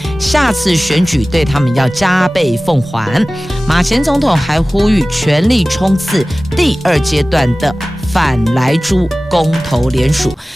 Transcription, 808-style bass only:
X:1
M:4/4
L:1/16
Q:1/4=139
K:Em
V:1 name="808-style bass" clef=bass
C,,2 C,,8 C,,2 C,,2 z2 | z16 | E,,,2 E,,,8 E,,,2 E,,,4 | z2 D,,4- D,, z3 D,,2 D,,2 z2 |
C,,2 C,,8 C,,2 C,,2 z2 | z2 B,,,3 D,, B,,, z3 B,,,2 B,,,4 |]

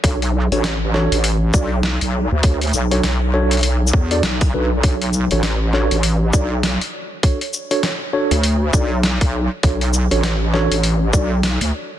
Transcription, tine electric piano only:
X:1
M:4/4
L:1/16
Q:"Swing 16ths" 1/4=100
K:Bm
V:1 name="Tine electric piano"
[DFAc] z2 [DFAc] z2 [DFAc] z3 [DFAd] z4 z | [DFAc] z2 [DFAc] z2 [DFAc] z4 [DFAd] z2 [DFAB] z | [DFAc] z2 [DFAc] z2 [DFAc] z3 [DFAd] z4 z | [DFAc] z2 [DFAc] z2 [DFAc] z3 [DFAd] z4 z |
[DFAc] z2 [DFAc] z2 [DFAc] z3 [DFAd] z4 z |]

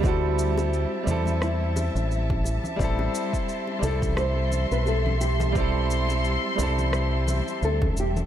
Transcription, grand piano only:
X:1
M:4/4
L:1/8
Q:"Swing 16ths" 1/4=87
K:Ador
V:1 name="Grand piano"
[G,CEA]3 [G,CEA]4- [G,CEA] | [G,CEA]3 [G,CEA]4- [G,CEA] | [G,CEA]3 [G,CEA]4- [G,CEA] |]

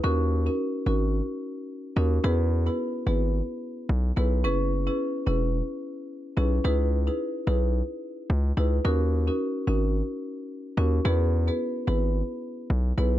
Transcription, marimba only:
X:1
M:4/4
L:1/16
Q:"Swing 16ths" 1/4=109
K:D#phr
V:1 name="Marimba"
[CDFA]2 z [CDFA] z2 [CDFA]2 z6 [CDFA]2 | [B,EGB]2 z [B,EGB] z2 [B,EGB]2 z6 [B,EGB]2 | [CEGB]2 z [CEGB] z2 [CEGB]2 z6 [CEGB]2 | [DEGB]2 z [DEGB] z2 [DEGB]2 z6 [DEGB]2 |
[CDFA]2 z [CDFA] z2 [CDFA]2 z6 [CDFA]2 | [B,EGB]2 z [B,EGB] z2 [B,EGB]2 z6 [B,EGB]2 |]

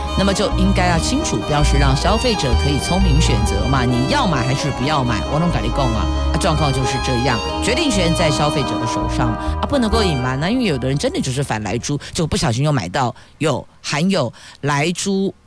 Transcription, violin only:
X:1
M:11/8
L:1/16
Q:1/4=134
K:none
V:1 name="Violin"
_e2 _d2 e2 _f2 e4 e2 g2 _a3/2 _c'/2 _b2 a2 | g2 g2 _b2 _a2 g4 _f2 _e2 f2 _d2 e2 | _e2 _d2 e2 _f2 e4 e2 g2 _a4 _b2 | _e16- e2 z4 |
g2 z16 z4 |]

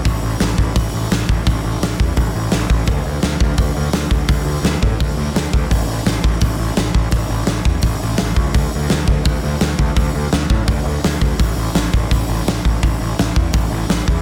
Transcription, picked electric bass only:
X:1
M:4/4
L:1/8
Q:1/4=169
K:Amix
V:1 name="Picked electric bass" clef=bass
A,,, A,,, A,,, A,,, A,,, A,,, A,,, A,,, | A,,, A,,, A,,, E,, A,,, A,,, A,,, A,,, | D,, D,, D,, D,, D,, D,, D,, D,, | D,, D,, D,, A,, D,, D,, D,, D,, |
A,,, A,,, A,,, A,,, A,,, A,,, A,,, A,,, | A,,, A,,, A,,, E,, A,,, A,,, A,,, C,, | D,, D,, D,, D,, D,, D,, D,, D,, | D,, D,, D,, A,, D,, D,, D,, D,, |
A,,, A,,, A,,, A,,, A,,, A,,, A,,, A,,, | A,,, A,,, A,,, E,, A,,, A,,, A,,, E,, |]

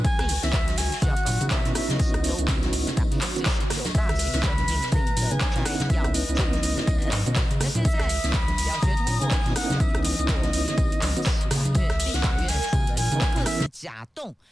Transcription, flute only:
X:1
M:4/4
L:1/16
Q:"Swing 16ths" 1/4=123
K:C#dor
V:1 name="Flute"
g3 e3 g2 f4 e2 e d- | d3 z12 z | e4 b4 a3 g3 f2 | e2 d12 z2 |
e4 b4 a3 g3 f2 | e2 d12 z2 | e3 f3 g4 g4 e2 |]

